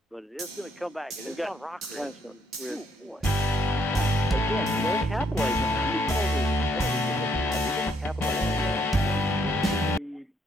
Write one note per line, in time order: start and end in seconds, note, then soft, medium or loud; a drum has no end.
0.39 closed hi-hat soft
1.11 closed hi-hat soft
1.81 closed hi-hat soft
2.53 closed hi-hat soft
3.23 3.81 G1 medium
3.23 3.92 G2 medium
3.23 3.93 D3 medium
3.23 3.79 G3 medium
3.23 3.78 B3 medium
3.23 3.77 D4 medium
3.23 3.77 G4 medium
3.23 open hi-hat soft
3.78 3.94 G3 soft
3.78 3.94 B3 soft
3.78 3.95 D4 medium
3.78 3.95 G4 medium
3.93 4.24 G#1 medium
3.93 4.28 G2 medium
3.93 4.29 D3 medium
3.93 4.29 G3 medium
3.93 4.29 B3 medium
3.93 4.29 D4 medium
3.93 4.29 G4 medium
3.93 open hi-hat soft
4.29 4.88 A1 medium
4.29 4.84 A2 medium
4.29 4.84 E3 medium
4.29 4.49 A3 medium
4.29 4.49 C#4 medium
4.29 4.47 A4 medium
4.29 kick medium
4.48 4.85 A3 medium
4.48 4.84 C#4 medium
4.48 4.83 A4 medium
4.66 open hi-hat soft
4.84 5.00 A3 soft
4.84 5.01 C#4 medium
4.84 5.01 A4 medium
5.01 5.45 A1 medium
5.01 muted overdriven electric guitar stroke soft
5.20 muted overdriven electric guitar stroke soft
5.37 6.07 A2 medium
5.37 5.72 E3 medium
5.37 5.73 A3 medium
5.37 5.74 C#4 medium
5.37 5.75 A4 medium
5.37 open hi-hat soft
5.54 5.84 C#2 medium
5.73 6.07 E3 medium
5.73 5.92 A3 medium
5.73 5.91 C#4 medium
5.73 5.89 A4 medium
5.91 6.07 A3 soft
5.91 6.08 C#4 soft
5.91 6.07 A4 medium
6.07 6.66 D2 medium
6.07 6.78 D3 medium
6.07 6.62 A3 medium
6.07 6.62 D4 medium
6.07 6.60 F#4 medium
6.07 open hi-hat soft
6.61 6.79 A3 soft
6.61 6.81 D4 medium
6.61 6.80 F#4 medium
6.79 7.23 B2 medium
6.79 7.14 D3 medium
6.79 7.15 A3 medium
6.79 7.17 D4 medium
6.79 7.16 F#4 medium
6.79 open hi-hat soft
7.15 7.69 D3 medium
7.15 7.35 A3 medium
7.15 7.34 D4 medium
7.15 7.32 F#4 medium
7.33 7.62 C#2 medium
7.33 7.69 A3 soft
7.33 7.69 D4 medium
7.33 7.66 F#4 medium
7.52 open hi-hat soft
7.68 7.86 A3 soft
7.68 7.88 D4 medium
7.68 7.87 F#4 medium
7.87 8.30 D2 medium
7.87 muted overdriven electric guitar stroke soft
8.05 muted overdriven electric guitar stroke soft
8.21 8.56 D3 medium
8.21 8.57 A3 medium
8.21 8.58 D4 medium
8.21 8.58 F#4 medium
8.21 open hi-hat soft
8.41 8.69 A1 medium
8.57 8.91 D3 medium
8.57 8.77 A3 medium
8.57 8.76 D4 medium
8.57 8.74 F#4 medium
8.76 8.92 A3 soft
8.76 8.94 D4 medium
8.76 8.91 F#4 medium
8.93 9.50 G1 medium
8.93 9.63 G2 medium
8.93 9.64 D3 medium
8.93 9.48 G3 medium
8.93 9.47 B3 medium
8.93 9.47 D4 medium
8.93 9.45 G4 medium
8.93 kick medium
8.93 open hi-hat soft
9.46 9.65 G3 soft
9.46 9.66 B3 soft
9.46 9.66 D4 medium
9.46 9.66 G4 medium
9.63 9.97 E2 medium
9.63 9.97 G2 medium
9.63 9.97 D3 medium
9.63 9.97 G3 medium
9.63 9.97 B3 medium
9.63 9.97 D4 medium
9.63 9.97 G4 medium
9.63 snare medium
9.63 open hi-hat soft